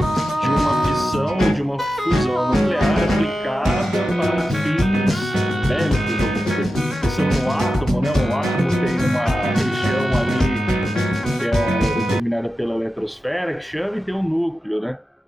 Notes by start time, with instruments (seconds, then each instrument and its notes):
Already playing: fingered electric bass G#2, reed electric piano B3 D#4 F#4 A#4
0.00 clean electric guitar C#3, tenor saxophone D#4, kick, open hi-hat, high conga, low conga, shekere
0.14 muted clean electric guitar stroke, snare, closed hi-hat, shekere
0.26 tenor saxophone D#4, muted clean electric guitar stroke, closed hi-hat, shekere
0.42 fingered electric bass G#2, clean electric guitar F#3 B3 D#4, reed electric piano B3 D#4 F#4 A#4
0.55 clean electric guitar F#3, muted clean electric guitar stroke, kick, snare, closed hi-hat, high conga, shekere
0.68 fingered electric bass B2, reed electric piano B3 D#4, shekere
0.72 clean electric guitar D#3, reed electric piano F#4 A#4, closed hi-hat
0.82 clean electric guitar F#3 B3 D#4, kick, snare, closed hi-hat, high conga, shekere
0.99 clean electric guitar F#3, muted clean electric guitar stroke, high conga
1.11 fingered electric bass G#2, muted clean electric guitar stroke, closed hi-hat, low conga, shekere
1.27 clean electric guitar B3 D#4, high conga, shekere
1.38 fingered electric bass G#1, clean electric guitar D#3 F#3 G#3 B3 D#4, reed electric piano D#4 F#4 G#4, kick, snare, high conga, shekere
1.79 tenor saxophone B4
1.99 tenor saxophone G#4
2.10 fingered electric bass G#1, clean electric guitar D#3 F#3 G#3 B3 D#4, reed electric piano D#4 F#4 G#4, kick, snare, high conga, shekere
2.17 tenor saxophone F#4
2.36 tenor saxophone D#4
2.51 fingered electric bass G#1, clean electric guitar D#3 F#3 G#3 B3 D#4, tenor saxophone C#4, reed electric piano D#4 F#4 G#4, kick, snare, high conga, shekere
2.74 tenor saxophone B3
2.79 fingered electric bass G#1, clean electric guitar D#3 F#3 G#3 B3 D#4, reed electric piano D#4 F#4 G#4, kick, snare, high conga, shekere
2.91 fingered electric bass G#1, tenor saxophone G#3, reed electric piano D#4 F#4 G#4, shekere
2.96 clean electric guitar D#3 F#3 G#3 B3 D#4, kick, snare, high conga
3.07 fingered electric bass G#1, clean electric guitar D#3 F#3 G#3 B3 D#4, reed electric piano D#4 F#4 G#4, kick, snare, high conga, shekere
3.12 tenor saxophone G#3
3.62 fingered electric bass G#2, clean electric guitar B2 F#3 B3 D#4, tenor saxophone G#3, reed electric piano B3 D#4 F#4 A#4, kick, snare, crash, high conga, low conga, shekere
3.80 muted clean electric guitar stroke, snare, closed hi-hat, shekere
3.93 clean electric guitar F#3 B3 D#4, closed hi-hat, shekere
4.08 fingered electric bass F3, tenor saxophone B3, muted clean electric guitar stroke, closed hi-hat, high conga, shekere
4.21 clean electric guitar F3 F#3 D#4, reed electric piano B3 D#4 F#4 A#4, muted clean electric guitar stroke, closed hi-hat, high conga, shekere
4.37 muted clean electric guitar stroke, snare, closed hi-hat, high conga, shekere
4.50 fingered electric bass G#2, clean electric guitar D#3, open hi-hat, high conga, low conga, shekere
4.54 tenor saxophone C#4
4.65 muted clean electric guitar stroke, closed hi-hat, shekere
4.78 clean electric guitar B2, reed electric piano B3 D#4 F#4 A#4, muted clean electric guitar stroke, muted fingered electric bass stroke, kick, closed hi-hat, shekere
4.82 tenor saxophone D#4
4.92 fingered electric bass G#2, clean electric guitar C#3 F#3 B3 D#4, closed hi-hat, shekere
5.06 muted clean electric guitar stroke, snare, closed hi-hat, high conga, low conga, shekere
5.10 tenor saxophone F#4
5.22 clean electric guitar B2, closed hi-hat, shekere
5.34 fingered electric bass G#2, clean electric guitar F#3 B3 D#4, reed electric piano B3 D#4 F#4 A#4, snare, closed hi-hat, high conga, shekere
5.50 clean electric guitar B2, muted clean electric guitar stroke, closed hi-hat, shekere
5.62 muted clean electric guitar stroke, kick, closed hi-hat, high conga, low conga, shekere
5.78 fingered electric bass G#2, clean electric guitar D#3 B3, snare, closed hi-hat, shekere
5.89 fingered electric bass G#2, clean electric guitar B2, reed electric piano B3 D#4 F#4 A#4, kick, snare, closed hi-hat, high conga, low conga, shekere
5.94 tenor saxophone D#4
6.05 muted clean electric guitar stroke, snare, closed hi-hat, shekere
6.19 clean electric guitar F#3 B3 D#4, muted clean electric guitar stroke, kick, snare, closed hi-hat, shekere
6.34 fingered electric bass G#2, muted clean electric guitar stroke, snare, closed hi-hat, high conga, shekere
6.45 clean electric guitar F3 F#3 B3 D#4, reed electric piano B3 D#4 F#4 A#4, snare, closed hi-hat, high conga, shekere
6.50 tenor saxophone C#4
6.61 muted clean electric guitar stroke, snare, closed hi-hat, high conga, shekere
6.75 fingered electric bass B2, clean electric guitar D#3, tenor saxophone B3, open hi-hat, high conga, low conga, shekere
6.90 tenor saxophone C#4, muted clean electric guitar stroke, snare, closed hi-hat, shekere
7.03 clean electric guitar B2, reed electric piano B3 D#4 F#4 A#4, tenor saxophone B3, muted fingered electric bass stroke, muted clean electric guitar stroke, kick, closed hi-hat, shekere
7.18 fingered electric bass F#2, clean electric guitar C#3 F#3 B3 D#4, closed hi-hat, shekere
7.30 kick, snare, closed hi-hat, high conga, low conga, shekere
7.45 fingered electric bass G#2, clean electric guitar B2, snare, shekere
7.58 clean electric guitar F#3 B3 D#4, reed electric piano B3 D#4 F#4 A#4, snare, closed hi-hat, high conga, shekere
7.74 clean electric guitar B2, muted clean electric guitar stroke, kick, closed hi-hat, shekere
7.87 fingered electric bass F#2, muted clean electric guitar stroke, kick, closed hi-hat, high conga, low conga, shekere
8.03 clean electric guitar C#3 B3 D#4, snare, shekere
8.13 fingered electric bass G#2, clean electric guitar B2, tenor saxophone G#3, reed electric piano B3 D#4 F#4 C#5, kick, snare, closed hi-hat, high conga, low conga, shekere
8.30 muted clean electric guitar stroke, closed hi-hat, shekere
8.43 clean electric guitar F#3 B3 D#4, snare, closed hi-hat, shekere
8.58 fingered electric bass F3, tenor saxophone B3, muted clean electric guitar stroke, closed hi-hat, high conga, shekere
8.69 clean electric guitar F3 F#3 B3, reed electric piano B3 D#4 F#4 A#4, closed hi-hat, high conga, shekere
8.73 clean electric guitar D#4
8.85 muted clean electric guitar stroke, snare, closed hi-hat, high conga, shekere
8.98 fingered electric bass G#2, clean electric guitar D#3, tenor saxophone C#4, open hi-hat, high conga, low conga, shekere
9.14 muted clean electric guitar stroke, closed hi-hat, shekere
9.25 clean electric guitar B2, reed electric piano B3 D#4 F#4 A#4, tenor saxophone D#4, muted fingered electric bass stroke, muted clean electric guitar stroke, kick, closed hi-hat, high conga, shekere
9.41 fingered electric bass G#2, clean electric guitar C#3 F#3 B3 D#4, closed hi-hat, shekere
9.54 tenor saxophone F#4, muted clean electric guitar stroke, snare, closed hi-hat, high conga, low conga, shekere
9.70 clean electric guitar B2, snare, closed hi-hat, shekere
9.81 fingered electric bass G#2, clean electric guitar F#3 B3, reed electric piano B3 D#4 F#4 C#5, snare, closed hi-hat, high conga, shekere
9.85 clean electric guitar D#4
9.99 clean electric guitar B2, muted clean electric guitar stroke, closed hi-hat, shekere
10.12 muted clean electric guitar stroke, kick, snare, closed hi-hat, high conga, low conga, shekere
10.27 fingered electric bass G#2, clean electric guitar C#3 B3 D#4, snare, closed hi-hat, shekere
10.39 fingered electric bass G#2, clean electric guitar B2, reed electric piano B3 D#4 F#4 A#4, tenor saxophone D#4, kick, closed hi-hat, shekere
10.55 muted clean electric guitar stroke, closed hi-hat, shekere
10.68 clean electric guitar F#3 B3 D#4, kick, closed hi-hat, shekere
10.82 fingered electric bass G#2, muted clean electric guitar stroke, snare, closed hi-hat, high conga, shekere
10.95 clean electric guitar F3 F#3 B3 D#4, reed electric piano B3 D#4 F#4 A#4, tenor saxophone C#4, closed hi-hat, high conga, shekere
10.99 snare
11.12 muted clean electric guitar stroke, snare, closed hi-hat, high conga, shekere
11.23 fingered electric bass B2, tenor saxophone B3, muted clean electric guitar stroke, snare, open hi-hat, high conga, low conga, shekere
11.39 tenor saxophone C#4, muted clean electric guitar stroke, closed hi-hat, shekere
11.52 clean electric guitar B2, tenor saxophone B3, reed electric piano B3 D#4 F#4 A#4, soprano saxophone B4, muted clean electric guitar stroke, muted fingered electric bass stroke, kick, snare, closed hi-hat, high conga, shekere
11.67 fingered electric bass F#2, clean electric guitar C#3 F#3 B3 D#4, closed hi-hat, shekere
11.80 muted clean electric guitar stroke, kick, snare, closed hi-hat, high conga, low conga, shekere
11.95 fingered electric bass G#2, clean electric guitar B2, snare, shekere
12.09 clean electric guitar F#3 B3 D#4, reed electric piano B3 D#4 F#4 A#4, snare, closed hi-hat, high conga, shekere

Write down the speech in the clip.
de uma fissão ou de uma fusão nuclear aplicada para fins bélicos, vamos dizer. Pensando no átomo, né? Um átomo tem uma região ali que é determinada pela eletrosfera, que chama, e tem um núcleo, né?